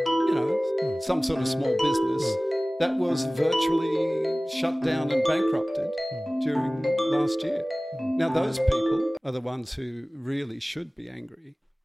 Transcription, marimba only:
0.00 0.10 B4 medium
0.20 0.39 G4 medium
0.49 0.68 C5 medium
1.36 1.55 E5 medium
1.65 1.84 B4 medium
1.94 2.13 G4 medium
2.22 2.41 C5 medium
3.09 3.28 E5 medium
3.37 3.56 B4 medium
3.66 3.85 G4 soft
3.95 4.14 C5 medium
4.82 5.01 E5 soft
5.11 5.30 C5 medium
5.39 5.58 A4 soft
5.68 5.87 D5 medium
6.55 6.74 A5 soft
6.84 7.03 C5 medium
7.13 7.32 A4 soft
7.42 7.61 D5 medium
8.28 8.47 A5 soft
8.57 8.76 C5 medium
8.86 9.05 A4 soft

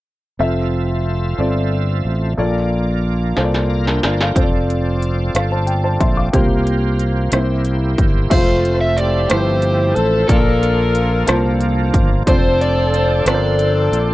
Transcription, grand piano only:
0.39 1.11 C4 medium
0.39 1.11 F4 medium
0.39 1.12 A4 soft
0.39 1.12 E5 medium
1.38 2.10 C4 medium
1.38 2.10 F4 soft
1.38 2.10 A4 soft
1.38 2.11 D5 medium
2.37 3.33 A#2 soft
2.37 3.09 A#3 medium
2.37 3.09 F4 medium
2.37 3.09 A4 medium
2.37 3.10 D5 medium
3.36 4.08 A#3 medium
3.36 3.70 F4 medium
3.36 3.70 A4 medium
3.36 3.44 C5 soft
3.44 3.73 D5 medium
3.87 4.03 D4 soft
3.87 4.02 A#4 soft
4.05 4.20 F4 soft
4.05 4.19 D5 medium
4.21 4.35 A4 soft
4.21 4.51 F5 soft
4.35 5.07 C4 medium
4.35 5.07 F4 medium
4.35 5.08 A4 medium
4.35 4.43 C5 medium
4.43 5.11 D5 medium
5.35 5.51 A4 soft
5.35 5.50 F5 soft
5.52 5.67 C5 soft
5.52 5.67 A5 soft
5.67 5.83 G5 medium
5.84 6.00 C5 soft
5.84 5.99 A5 medium
6.00 6.16 E5 soft
6.00 6.16 C6 soft
6.17 6.49 F5 soft
6.17 6.48 D6 soft
6.33 7.28 C3 soft
6.33 7.05 A#3 medium
6.33 7.05 F4 medium
6.33 7.05 G4 medium
6.33 7.06 C5 medium
7.32 8.27 C3 medium
7.32 8.04 A#3 medium
7.32 8.04 E4 medium
7.32 8.04 G4 medium
7.32 8.05 C5 medium
8.30 8.37 G#3 soft
8.30 9.03 F4 medium
8.30 9.03 C5 medium
8.30 9.03 E5 medium
8.37 9.06 A3 medium
9.29 10.02 F3 soft
9.29 10.01 A3 medium
9.29 10.02 E4 medium
9.29 9.37 B4 soft
9.37 10.05 C5 medium
10.28 11.24 A#2 soft
10.28 11.00 A#3 medium
10.28 11.00 F4 medium
10.28 11.01 D5 medium
10.28 11.01 A5 medium
11.27 11.99 A#3 medium
11.27 11.99 F4 medium
11.27 12.00 C5 medium
11.27 12.00 A5 medium
12.26 12.98 C4 medium
12.26 12.99 F4 medium
12.26 12.99 A4 medium
12.26 12.99 D5 medium
13.26 13.98 C4 medium
13.26 13.98 F4 soft
13.26 13.98 A4 medium
13.26 13.33 A#4 medium
13.34 14.02 C5 medium

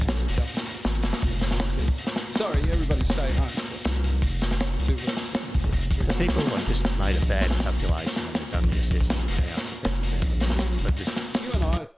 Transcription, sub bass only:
0.00 0.27 A#1 loud
0.28 0.37 F1 medium
0.85 1.05 G#1 medium
1.03 1.12 F1 medium
1.22 1.77 F1 loud
1.78 1.87 C2 medium
2.54 2.71 F1 loud
2.73 3.27 F1 loud
3.29 3.37 C2 medium
3.85 4.21 C2 loud
4.22 4.77 F1 loud
4.79 4.88 C2 medium
5.54 5.71 F1 loud
5.73 6.27 F1 loud
6.29 6.37 C2 medium
6.66 7.05 F1 medium
7.04 7.21 C2 medium
7.23 7.77 A#1 loud
7.79 7.87 F1 medium
8.54 8.71 A#1 loud
8.72 9.27 A#1 loud
9.29 9.37 F1 medium
9.85 10.21 F1 loud
10.22 10.77 A#1 loud
10.79 10.87 F1 medium
11.54 11.71 A#1 loud
11.73 11.77 A#1 loud

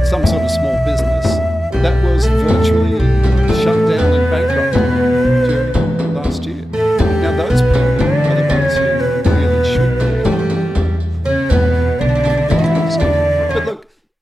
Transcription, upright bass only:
0.23 0.63 E2 medium
0.73 1.13 B1 medium
1.24 1.63 E2 medium
1.74 2.34 B1 medium
2.49 2.89 E2 medium
3.00 3.39 B1 medium
3.49 3.89 E3 loud
4.00 4.59 E2 medium
4.74 5.14 E2 medium
5.25 5.64 B1 medium
5.75 6.14 E3 loud
6.25 6.84 E2 medium
7.00 7.39 E2 medium
7.50 7.90 B1 medium
8.00 8.40 E3 loud
8.50 9.10 E2 medium
9.25 9.65 E2 medium
9.75 10.15 B1 loud
10.25 10.65 E3 loud
10.76 11.35 E2 medium
11.51 11.90 E2 medium
12.01 12.41 B1 medium
12.51 12.91 E3 medium
13.01 13.61 E2 medium

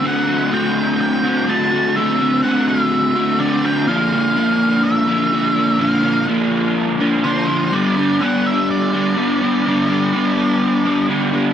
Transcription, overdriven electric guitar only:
0.03 0.51 D3 loud
0.03 0.30 A3 loud
0.03 0.28 C4 loud
0.03 0.26 F#4 loud
0.27 0.52 A3 medium
0.27 0.53 C4 medium
0.27 0.52 F#4 medium
0.51 1.46 D3 medium
0.51 1.26 A3 loud
0.51 1.24 C4 loud
0.51 1.22 F#4 loud
1.24 1.48 A3 medium
1.24 1.48 C4 medium
1.24 1.49 F#4 medium
1.47 1.94 D3 medium
1.47 1.74 A3 medium
1.47 1.72 C4 medium
1.47 1.70 F#4 medium
1.71 1.96 A3 medium
1.71 1.96 C4 medium
1.71 1.97 F#4 medium
1.95 2.42 D3 medium
1.95 2.21 A3 medium
1.95 2.20 C4 loud
1.95 2.18 F#4 loud
2.19 2.44 A3 medium
2.19 2.43 C4 medium
2.19 2.44 F#4 medium
2.43 3.37 D3 loud
2.43 3.17 A3 medium
2.43 3.15 C4 loud
2.43 3.14 F#4 loud
3.15 3.39 A3 medium
3.15 3.39 C4 medium
3.15 3.40 F#4 medium
3.39 3.86 D3 medium
3.39 3.65 A3 medium
3.39 3.63 C4 medium
3.39 3.62 F#4 medium
3.63 3.88 A3 medium
3.63 3.87 C4 medium
3.63 3.86 F#4 medium
3.87 4.35 A#2 medium
3.87 4.35 D3 medium
3.87 4.14 F3 medium
3.87 4.13 A#3 medium
3.87 4.12 D4 loud
4.12 4.36 F3 medium
4.12 4.37 A#3 medium
4.12 4.37 D4 medium
4.35 5.32 A#2 loud
4.35 5.31 D3 loud
4.35 5.09 F3 loud
4.35 5.07 A#3 loud
4.35 5.07 D4 loud
5.07 5.31 F3 medium
5.07 5.32 A#3 medium
5.07 5.34 D4 medium
5.32 5.79 D3 medium
5.32 5.57 F3 medium
5.32 5.56 A#3 medium
5.32 5.55 D4 medium
5.55 5.79 F3 medium
5.55 5.80 A#3 medium
5.55 5.81 D4 medium
5.79 6.26 A#2 medium
5.79 6.27 D3 medium
5.79 6.05 F3 loud
5.79 6.03 A#3 medium
5.79 6.03 D4 loud
6.03 6.27 F3 medium
6.03 6.28 A#3 medium
6.03 6.29 D4 medium
6.27 7.24 A#2 loud
6.27 7.23 D3 medium
6.27 7.01 F3 loud
6.27 7.00 A#3 loud
6.27 7.00 D4 loud
7.00 7.24 F3 medium
7.00 7.24 A#3 medium
7.00 7.26 D4 medium
7.24 7.71 D3 medium
7.24 7.50 F3 medium
7.24 7.48 A#3 medium
7.24 7.48 D4 medium
7.48 7.72 F3 medium
7.48 7.72 A#3 medium
7.48 7.74 D4 medium
7.72 8.20 G2 medium
7.72 8.20 D3 loud
7.72 7.98 G3 medium
7.72 7.97 B3 loud
7.72 7.96 D4 loud
7.97 8.21 G3 medium
7.97 8.22 B3 medium
7.97 8.22 D4 medium
8.20 9.17 G2 loud
8.20 9.15 D3 loud
8.20 8.94 G3 loud
8.20 8.93 B3 loud
8.20 8.92 D4 loud
8.93 9.16 G3 medium
8.93 9.17 B3 medium
8.93 9.18 D4 medium
9.16 9.65 D3 medium
9.16 9.43 G3 medium
9.16 9.42 B3 medium
9.16 9.41 D4 medium
9.42 9.66 G3 medium
9.42 9.67 B3 medium
9.42 9.68 D4 medium
9.66 10.12 G2 medium
9.66 10.12 D3 medium
9.66 9.90 G3 loud
9.66 9.89 B3 medium
9.66 9.88 D4 loud
9.89 10.14 G3 medium
9.89 10.14 B3 medium
9.89 10.14 D4 medium
10.13 11.10 G2 medium
10.13 11.07 D3 loud
10.13 10.86 G3 medium
10.13 10.85 B3 loud
10.13 10.84 D4 loud
10.85 11.09 G3 medium
10.85 11.09 B3 medium
10.85 11.10 D4 medium
11.09 11.53 D3 medium
11.09 11.33 G3 medium
11.09 11.32 B3 medium
11.09 11.31 D4 medium
11.32 11.53 G3 medium
11.32 11.53 B3 medium
11.32 11.53 D4 medium

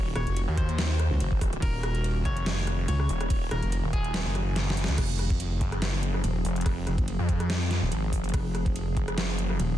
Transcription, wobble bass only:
0.16 0.25 D#1 medium
0.27 0.46 F1 loud
1.11 1.19 C#2 loud
1.62 2.24 D#1 loud
2.88 3.08 C#2 loud
3.51 3.61 D#1 medium
3.63 3.82 F1 medium
4.98 5.59 F1 loud
6.24 6.43 D#1 loud
6.87 6.96 F1 medium
6.98 7.17 F#1 medium
7.82 7.90 D#1 loud
8.34 8.95 F1 loud
9.60 9.78 D#1 loud

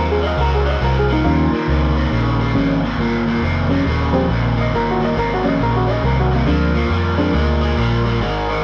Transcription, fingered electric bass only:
0.00 0.36 D#2 medium
0.37 0.80 C#2 medium
0.81 1.23 C2 medium
1.24 1.50 D#2 medium
1.52 muted fingered electric bass stroke soft
1.67 2.10 C#2 medium
2.11 2.53 A#1 medium
2.54 2.97 G#1 medium
2.98 3.40 G1 medium
3.41 3.84 F1 medium
3.85 4.28 D#1 medium
4.29 4.71 A#1 medium
4.72 5.14 G1 medium
5.16 5.58 G#1 medium
5.59 6.02 A#1 medium
6.02 6.45 C2 medium
6.46 6.89 D2 medium
6.89 7.32 F2 medium
7.34 7.76 D2 medium
7.77 8.20 A#1 medium
8.20 8.63 G#1 medium

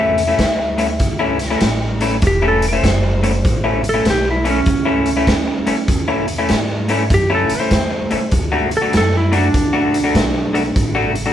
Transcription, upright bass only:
0.00 0.37 E2 medium
0.39 0.98 D2 medium
1.00 1.59 C#2 medium
1.61 2.21 A1 medium
2.22 2.82 E1 medium
2.84 3.43 F#1 medium
3.45 4.04 A1 medium
4.06 4.65 B1 medium
4.67 5.26 C#2 medium
5.27 5.64 D2 medium
5.67 muted upright bass stroke soft
5.88 6.48 E2 medium
6.50 7.09 G#2 medium
7.10 7.47 F#2 medium
7.50 muted upright bass stroke soft
7.71 8.08 E2 medium
8.12 muted upright bass stroke soft
8.32 8.92 D2 medium
8.94 9.53 F#2 medium
9.54 10.13 D2 medium
10.16 10.75 B1 medium
10.76 11.33 A1 medium

